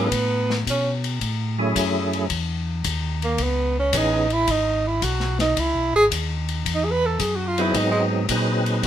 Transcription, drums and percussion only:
0.12 kick soft
0.12 ride medium
0.50 snare soft
0.67 kick soft
0.67 hi-hat pedal medium
0.67 ride medium
1.04 ride soft
1.21 kick soft
1.21 ride medium
1.76 kick soft
1.76 hi-hat pedal medium
1.76 ride medium
2.13 ride soft
2.30 kick soft
2.30 ride medium
2.84 kick soft
2.84 hi-hat pedal medium
2.84 ride medium
3.22 ride soft
3.38 kick soft
3.38 ride medium
3.93 kick soft
3.93 hi-hat pedal medium
3.93 ride medium
4.30 ride soft
4.47 kick soft
4.47 ride medium
5.02 kick soft
5.02 hi-hat pedal medium
5.02 ride medium
5.20 snare soft
5.39 snare soft
5.39 ride soft
5.57 kick soft
5.57 ride medium
6.11 kick soft
6.11 hi-hat pedal medium
6.11 ride medium
6.49 ride soft
6.66 kick soft
6.66 ride medium
7.19 kick soft
7.19 hi-hat pedal medium
7.19 ride medium
7.58 ride soft
7.74 kick soft
7.74 ride medium
8.29 kick soft
8.29 hi-hat pedal medium
8.29 ride medium
8.66 ride soft
8.83 kick soft
8.83 ride medium

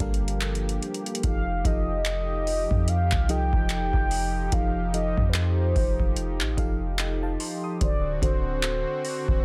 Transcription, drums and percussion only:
0.00 kick loud
0.00 closed hi-hat medium
0.14 closed hi-hat medium
0.28 closed hi-hat medium
0.41 clap loud
0.41 closed hi-hat medium
0.55 closed hi-hat medium
0.69 closed hi-hat medium
0.83 closed hi-hat soft
0.83 open hi-hat medium
0.94 closed hi-hat medium
1.06 closed hi-hat medium
1.15 closed hi-hat medium
1.23 kick loud
1.23 closed hi-hat medium
1.65 kick medium
1.65 closed hi-hat medium
2.05 clap loud
2.05 closed hi-hat medium
2.47 open hi-hat medium
2.71 kick medium
2.88 closed hi-hat medium
3.12 kick loud
3.12 clap medium
3.29 closed hi-hat medium
3.53 kick loud
3.70 clap loud
3.70 closed hi-hat medium
3.93 kick loud
4.11 open hi-hat medium
4.52 kick loud
4.52 closed hi-hat medium
4.94 closed hi-hat medium
5.18 kick medium
5.34 clap loud
5.34 closed hi-hat medium
5.76 kick loud
5.76 open hi-hat medium
6.00 kick medium
6.16 closed hi-hat medium
6.41 clap medium
6.57 kick loud
6.57 closed hi-hat medium
6.99 clap loud
6.99 closed hi-hat medium
7.40 open hi-hat medium
7.81 kick loud
7.81 closed hi-hat medium
8.22 kick loud
8.22 closed hi-hat medium
8.63 clap loud
8.63 closed hi-hat medium
9.05 open hi-hat medium
9.28 kick medium

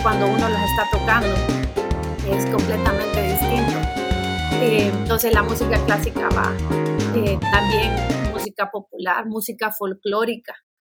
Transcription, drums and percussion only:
0.11 hi-hat pedal medium
0.26 ride medium
0.38 snare loud
0.38 ride medium
0.53 ride medium
0.66 hi-hat pedal medium
0.81 ride medium
0.93 kick loud
0.93 ride medium
1.09 snare soft
1.09 ride medium
1.21 hi-hat pedal medium
1.36 kick medium
1.36 snare soft
1.36 ride medium
1.49 snare loud
1.49 ride medium
1.63 kick medium
1.63 ride medium
1.76 snare soft
1.76 hi-hat pedal medium
1.91 kick medium
1.91 ride medium
2.03 ride medium
2.19 snare soft
2.19 ride medium
2.32 hi-hat pedal medium
2.46 ride medium
2.58 snare loud
2.58 ride medium
2.73 ride medium
2.86 kick medium
2.86 hi-hat pedal medium
3.01 ride medium
3.14 ride medium
3.29 snare soft
3.29 ride medium
3.41 hi-hat pedal medium
3.56 snare soft
3.56 ride medium
3.68 snare loud
3.68 ride medium
3.83 kick medium
3.83 ride medium
3.96 snare soft
3.96 hi-hat pedal medium
4.11 kick medium
4.11 snare soft
4.11 ride medium
4.24 ride medium
4.38 ride medium
4.51 hi-hat pedal medium
4.66 ride medium
4.79 snare loud
4.79 ride medium
4.93 ride medium
5.05 hi-hat pedal medium
5.21 ride medium
5.33 kick loud
5.33 ride medium
5.49 snare soft
5.49 ride medium
5.61 hi-hat pedal medium
5.76 kick medium
5.76 snare soft
5.76 ride medium
5.88 snare loud
5.88 ride medium
6.03 kick medium
6.03 ride medium
6.16 hi-hat pedal medium
6.31 kick medium
6.31 snare soft
6.31 ride medium
6.44 ride medium
6.59 ride medium
6.71 hi-hat pedal medium
6.86 ride medium
6.99 snare medium
7.14 high tom medium
7.26 hi-hat pedal medium
7.26 mid tom medium
7.42 floor tom medium
7.54 kick loud
7.54 ride medium
7.70 snare soft
7.70 ride medium
7.82 hi-hat pedal medium
7.97 snare soft
7.97 ride medium
8.10 snare loud
8.10 ride medium
8.25 kick medium
8.25 ride medium
8.38 snare soft
8.38 hi-hat pedal medium

